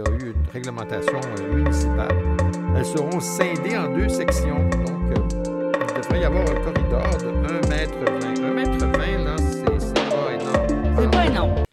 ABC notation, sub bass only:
X:1
M:4/4
L:1/16
Q:1/4=103
K:Dm
V:1 name="Sub bass" clef=bass
D,, z D,, z6 z D,,2 C,, z F,, D,, | F,, z F,, z8 C,, z C,, z F,, | B,,, z B,,, z6 z B,,,2 F,,, z D,, B,,, | C,, z C,, z8 G,,, C,, G,,,3 |
D,, z D,, z6 z D,,2 C,, z F,, D,, |]